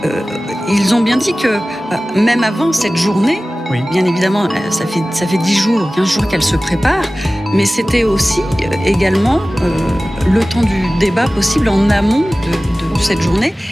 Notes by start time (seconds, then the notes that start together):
Already playing: D#3 G#3 B3 D#4 G#4 G#5
0.28 G#5
0.49 A5
0.70 B5
1.08 E3 A3 C#4 F#4 C#6
1.14 E4 F#4
1.55 A5
1.97 A5
2.18 B5
2.39 C#6
2.78 B3 D#4 B4 D#5 B5
2.83 E4 G#4
3.24 G#5
3.66 G#5
3.87 A5
4.08 B5
4.47 A3 C#4 C#6
4.52 G#3 E4
4.92 A5
5.35 A5
5.56 B5
5.77 C#6
6.15 G#3 B3
6.19 G#1 D#3 G#3 B3 D#4 G#4 B5, kick, closed hi-hat
6.40 G#2, closed hi-hat
6.51 G#1, kick, closed hi-hat
6.62 G#5, closed hi-hat
6.72 B1
6.83 G#1, kick, closed hi-hat
7.03 G#5, snare, clap, closed hi-hat
7.25 G#2 A5, kick, closed hi-hat
7.46 B5
7.67 closed hi-hat
7.84 F#1 E3 A3 C#4 F#4 C#6, kick, closed hi-hat
7.90 E4 F#4
8.20 F#1, kick, closed hi-hat
8.31 F#1 A5
8.52 F#2, kick, closed hi-hat
8.73 A5, closed hi-hat
8.83 A1
8.94 F#2 B5, kick, closed hi-hat
9.15 C#6, snare, clap
9.26 F#2, kick, closed hi-hat
9.47 G#1
9.53 E1 E3 B3 D#4 B5, kick, closed hi-hat
9.59 E4 G#4
9.78 closed hi-hat
9.89 E1, kick, closed hi-hat
10.00 G#5, closed hi-hat
10.21 E2, kick, closed hi-hat
10.41 G#5, snare, clap, closed hi-hat
10.63 E1 A5, kick, closed hi-hat
10.84 B5
11.05 closed hi-hat
11.23 A1 C#3 A3 C#4 C#6, kick, closed hi-hat
11.28 G#3 E4
11.58 A1, kick, closed hi-hat
11.69 A1 A5
11.90 C#2, kick, closed hi-hat
12.11 A5, closed hi-hat
12.32 A1 B5, kick, closed hi-hat
12.43 snare
12.53 C#6, snare, clap
12.64 A1, kick, closed hi-hat
12.74 open hi-hat
12.91 G#3 B3 B5, closed hi-hat
12.95 G#1 B2 D#3 D#4 G#4, kick
13.16 G#2, closed hi-hat
13.27 G#1, kick, closed hi-hat
13.38 G#5, closed hi-hat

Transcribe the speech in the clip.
ils ont bien dit que même avant cette journée, oui. Bien évidemment, euh, ça fait ça fait 10 jours, 15 jours qu'elle se prépare, mais c'était aussi euh, également euh, le temps du débat possible en amont de, de, cette journée,